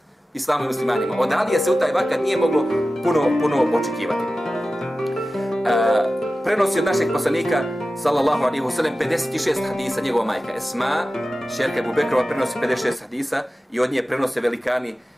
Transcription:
0.59 C3
0.77 G4
0.95 A4
1.12 G3
1.29 G4
1.47 C4 A#4
1.66 C5
1.83 F4
2.00 C4 A4
2.18 G4
2.35 G3 F4
2.48 F4
2.53 D#4 A4
2.70 A#2 G4
2.96 G5
3.05 F4 F5
3.14 D#5
3.23 F3 D4 D5
3.31 C5
3.40 D5
3.49 D#5
3.57 A#3 D#4 D5
3.66 C5
3.75 F4 A#4
3.84 C5
3.93 D5
4.02 C5
4.10 A#3 A#4
4.19 A4
4.28 G4
4.37 F4
4.46 F3 D#4
4.55 F4
4.63 G4
4.72 F4
4.81 C3
4.99 G4
5.16 A4
5.34 G3
5.52 G4
5.69 C4 A#4
5.86 C5
6.04 F4
6.22 C4 A4
6.57 G3 G4
6.74 F4 A4
6.92 A#2 G4
7.09 A4 F5
7.27 G4 G5
7.45 F3 F4
7.62 F5
7.80 A#3
8.16 D#5
8.34 A#3
8.68 F3
8.86 G5
9.04 C3
9.21 G4
9.38 A4
9.56 G3
9.73 G4
9.91 C4
10.26 F4
10.44 C4
10.80 G3
10.97 A4
11.14 A#2 D5
11.23 D#5
11.32 F5
11.41 D5
11.50 D#5
11.59 F5
11.67 F3 G5
11.76 F5
11.84 F5
11.93 D#5
12.02 A#3 D5
12.11 D#5
12.20 D5
12.29 C5
12.38 A#4
12.47 C5
12.55 A#3 A#4
12.64 A4
12.73 G4
12.82 A4
12.90 F3 G4

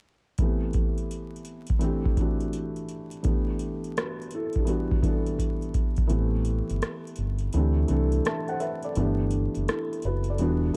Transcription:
0.38 E3 A3 B3, kick, closed hi-hat
0.42 C4 G4
0.73 kick, closed hi-hat
0.98 closed hi-hat
1.11 closed hi-hat
1.36 closed hi-hat
1.45 closed hi-hat
1.67 kick, closed hi-hat
1.79 E3 A3 C4 D4, closed hi-hat
1.83 G4
2.06 kick
2.17 E3 A3 C4 D4 F#4, kick, closed hi-hat
2.40 closed hi-hat
2.53 closed hi-hat
2.76 closed hi-hat
2.89 closed hi-hat
3.11 closed hi-hat
3.23 E3 A3 B3 D4 G4, kick, closed hi-hat
3.59 closed hi-hat
3.84 closed hi-hat
3.97 F#4 B4, cross-stick, closed hi-hat
4.22 closed hi-hat
4.31 E4 A4, closed hi-hat
4.53 kick, closed hi-hat
4.58 D4 G4
4.65 E3 G3 B3 D4 F#4, closed hi-hat
4.91 kick
5.02 E3 G3 B3 D4 A4, kick, closed hi-hat
5.26 closed hi-hat
5.39 kick, closed hi-hat
5.62 closed hi-hat
5.74 kick, closed hi-hat
5.96 kick, closed hi-hat
6.07 A1 E3 A3 B3 C4 G4, closed hi-hat
6.45 closed hi-hat
6.70 G1, closed hi-hat
6.82 cross-stick, closed hi-hat
7.07 closed hi-hat
7.16 G1, closed hi-hat
7.39 closed hi-hat
7.53 D2 E3 A3 C4 D4, closed hi-hat
7.57 G4
7.88 C2 E3 A3 C4 D4 A4, closed hi-hat
8.12 closed hi-hat
8.25 E5 A5, cross-stick, closed hi-hat
8.48 C5 F#5, closed hi-hat
8.60 B4 E5, closed hi-hat
8.83 A4 D5, closed hi-hat
8.96 G1 E3 A3 B3 D4, closed hi-hat
9.00 G4
9.31 closed hi-hat
9.55 F#1, closed hi-hat
9.68 E4 A4, cross-stick, closed hi-hat
9.93 closed hi-hat
10.02 F#1 B4, closed hi-hat
10.06 F#4
10.24 closed hi-hat
10.30 A4 D5
10.38 E1 E3 G3 B3 D4, closed hi-hat
10.43 F#4

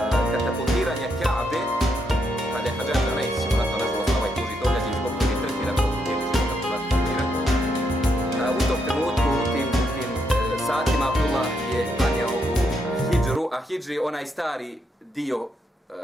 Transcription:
Already playing: G#3 C4 F4 G#4 C5
0.11 A#2 F3 A#3 C#4 F4 A#4 C5 A#5, kick, ride, shaker
0.26 shaker
0.39 floor tom, ride
0.53 C3, shaker
0.67 A#3 F4 C5 C#5, kick, snare, clap, ride, shaker
0.82 shaker
0.95 ride, shaker
1.10 floor tom, shaker
1.24 C5 C6, kick, ride, shaker
1.38 shaker
1.52 A#2 A#3 C#4 F4 D#5, ride
1.67 shaker
1.81 kick, snare, clap, ride, shaker
1.95 shaker
2.09 D#2 A#2 G3 D#4 F4 A#4 C#5 C#6, kick, floor tom, ride, shaker
2.23 shaker
2.38 A#4, ride, shaker
2.52 shaker
2.66 floor tom, ride, shaker
2.80 C#2, shaker
2.94 D#2 G3 D#4 F4 G4 A#4, kick, snare, clap, ride, shaker
3.09 shaker
3.22 ride, shaker
3.37 floor tom, shaker
3.50 D#2, kick, ride, shaker
3.64 shaker
3.79 G3 D#4 F4 C#5, ride, shaker
3.94 shaker
4.07 A#2, kick, snare, clap, ride, shaker
4.21 shaker
4.36 F4, floor tom, ride, shaker
4.49 shaker
4.64 F2 C3 F3 G#3 C4 F4 G#4 C5 C6, kick, ride, shaker
4.78 snare, shaker
4.93 floor tom, ride
5.07 G2, shaker
5.21 C4 F4 G#4 C5, kick, snare, clap, ride, shaker
5.35 shaker
5.49 ride, shaker
5.63 floor tom, shaker
5.77 G#4, kick, ride, shaker
5.91 shaker
6.05 F2 G#3 C4 F4 G#4, ride
6.20 shaker
6.34 A#4, kick, snare, clap, ride, shaker
6.49 shaker
6.62 G#4, ride, shaker
6.76 shaker
6.90 F2 C3 G#3 A#3 C4 F4 C5, kick, ride, shaker
7.05 snare, shaker
7.19 floor tom, ride
7.33 D#2, shaker
7.47 F2 G#3 C4 F4 C5, kick, snare, clap, ride, shaker
7.62 shaker
7.75 ride, shaker
7.90 floor tom, shaker
8.04 F2, kick, ride, shaker
8.18 shaker
8.32 G#3 C4 F4 C5 D#5 D#6, ride
8.47 shaker
8.60 C3, kick, snare, clap, ride, shaker
8.74 shaker
8.88 G#2 G#4, floor tom, ride, shaker
9.02 shaker
9.17 A#2 F3 A#3 C#4 F4 A#4 C#5 C#6, kick, ride, shaker
9.31 snare, shaker
9.45 floor tom, ride
9.59 C3, shaker
9.73 A#3 F4 C#5, kick, snare, clap, ride, shaker
9.87 shaker
10.01 C5 C6, ride, shaker
10.16 floor tom, shaker
10.30 C5, kick, ride, shaker
10.43 shaker
10.58 A#2 A#3 C#4 F4 C5, ride
10.73 shaker
10.86 C5, kick, snare, clap, ride, shaker
11.00 shaker
11.15 D#2 A#2 F3 G3 D#4 F4 A#4 A#5, kick, crash, shaker
11.28 shaker
11.43 F4, ride, shaker
11.57 snare, shaker
11.72 floor tom, ride
11.85 C#2, shaker
11.99 D#2 G3 D#4 F4 G4 A#4, kick, snare, clap, ride, shaker
12.13 shaker
12.27 ride, shaker
12.42 floor tom, shaker
12.55 D#2, kick, snare, shaker
12.70 snare, shaker
12.85 G3 D#4 F4 A#4
12.98 high tom, shaker
13.12 A#2, kick, mid tom, shaker
13.26 shaker

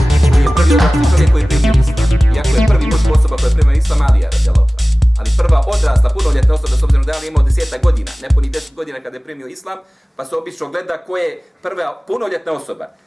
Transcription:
0.00 shaker
0.10 D2 D3, open hi-hat
0.23 D3, closed hi-hat, mid tom, shaker
0.33 D3, kick, clap, closed hi-hat, shaker
0.47 D2, closed hi-hat, high woodblock, shaker
0.57 D2 F3, open hi-hat, high woodblock
0.70 D4, closed hi-hat, shaker
0.80 F3, kick, clap, closed hi-hat, shaker
0.94 D4, closed hi-hat, mid tom, shaker
1.04 D2 D3, open hi-hat
1.17 D3, closed hi-hat, shaker
1.27 A2, kick, closed hi-hat
1.40 G2, closed hi-hat
1.51 A1 C3, open hi-hat
1.64 A3, closed hi-hat
1.74 C3, kick, closed hi-hat
1.87 G2, closed hi-hat
1.97 A1 A2, open hi-hat
2.11 A2, closed hi-hat
2.21 A2, kick, closed hi-hat
2.34 A1, closed hi-hat
2.44 A1 C3, open hi-hat
2.58 A3, closed hi-hat
2.68 C3, kick, closed hi-hat
2.81 A3, closed hi-hat
2.91 A1 A2, open hi-hat
3.04 A2, closed hi-hat
3.15 kick, closed hi-hat
3.28 closed hi-hat
3.38 A1, open hi-hat
3.51 closed hi-hat
3.61 kick, closed hi-hat
3.75 kick, closed hi-hat
3.85 A1, open hi-hat
3.98 closed hi-hat
4.08 kick, closed hi-hat
4.22 closed hi-hat
4.32 A1, open hi-hat
4.45 closed hi-hat
4.55 kick, closed hi-hat
4.69 closed hi-hat
4.79 A1, open hi-hat
4.92 closed hi-hat
5.02 kick, closed hi-hat
5.16 closed hi-hat
5.25 A1, open hi-hat
5.39 closed hi-hat
5.49 kick, closed hi-hat
5.62 closed hi-hat
5.72 A1, open hi-hat
5.86 closed hi-hat
5.96 kick, closed hi-hat
6.09 closed hi-hat
6.19 A1, open hi-hat
6.33 closed hi-hat
6.43 kick, closed hi-hat
6.56 closed hi-hat
6.66 A1, open hi-hat
6.80 closed hi-hat
6.90 kick, closed hi-hat
7.03 closed hi-hat
7.13 open hi-hat
7.26 closed hi-hat
7.36 kick, closed hi-hat
7.50 kick, closed hi-hat
7.60 open hi-hat
7.73 closed hi-hat
7.83 kick, closed hi-hat
7.97 closed hi-hat
8.07 open hi-hat
8.20 closed hi-hat
8.30 kick, closed hi-hat
8.44 closed hi-hat
8.54 open hi-hat
8.67 closed hi-hat

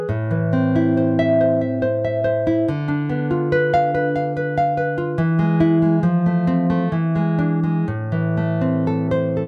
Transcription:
0.09 A2
0.31 E3
0.53 C4
0.76 E4
0.97 C5
1.19 E5
1.41 C5
1.61 E5
1.82 C5
2.05 E5
2.24 C5
2.47 E4
2.68 D3
2.88 D4
3.09 B3
3.31 F4
3.52 B4
3.74 F5
3.94 B4
4.16 F5
4.37 B4
4.58 F5
4.77 B4
4.98 F4
5.18 E3
5.39 G#3
5.60 E4
5.82 G#3
6.03 F3
6.26 A3
6.47 C4
6.70 A3
6.92 E3
7.16 G#3
7.39 D4
7.63 G#3
7.88 A2
8.12 E3
8.37 A3
8.61 C4
8.87 A4
9.11 C5
9.37 A4

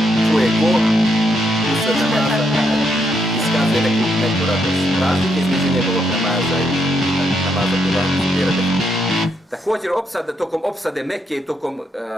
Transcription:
Already playing: A2 E3 A3
0.16 A2 E3 A3
0.44 A2 E3 A3
0.75 A2 E3 A3
1.05 A2 E3 A3
1.35 A2 E3 A3
1.64 A2 E3 A3
1.94 D3 A3 D4
2.25 D3 A3 D4
2.54 D3 A3 D4
2.84 D3 A3 D4
3.13 A2 E3 A3
3.43 A2 E3 A3
3.73 A2 E3 A3
4.03 A2 E3 A3
4.33 F#2 C#3 F#3
4.63 F#2 C#3 F#3
4.93 F#2 C#3 F#3
5.22 F#2 C#3 F#3
5.52 F#2 C#3 F#3
5.81 F#2 C#3 F#3
6.12 A#2 F3 A#3
6.41 E2 B2 E3
6.72 F#2 C#3 F#3
7.02 F#2 C#3 F#3
7.31 F#2 C#3 F#3
7.61 F#2 C#3 F#3
7.90 F#2 C#3 F#3
8.19 F#2 C#3 F#3
8.49 F#2 C#3 F#3
8.79 A#2 F3 A#3
9.09 A2 E3 A3

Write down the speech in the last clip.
čuje go, usred namaza iskazuje neku, neku radost. Razlika između njegovog namaza i, i namaza Abdullah ibn Zubaira definitivno. Također opsada, tokom opsade Mekke i tokom uh,